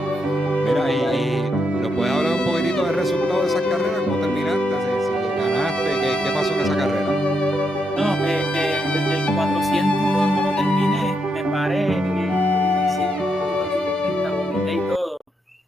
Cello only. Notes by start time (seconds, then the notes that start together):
Already playing: F#4
0.24 G4
0.67 E4
1.09 D4
1.52 E4
1.95 B3
2.37 C4
2.80 D4
3.23 E4
3.66 F#4
4.09 G4
7.96 E4
8.44 D4
8.87 E4
9.29 D4
11.89 D4
13.20 F#4
13.66 D4
14.11 E4
14.54 D4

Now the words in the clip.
Mira, y, ¿Nos puedes hablar un poquitito del resultado de esas carreras? ¿Cómo terminaste? Si, ganaste, ¿qué, ¿qué, pasó en esa carrera? No, eh, eh, el 400 no lo terminé, me paré en el 150, vomité y todo.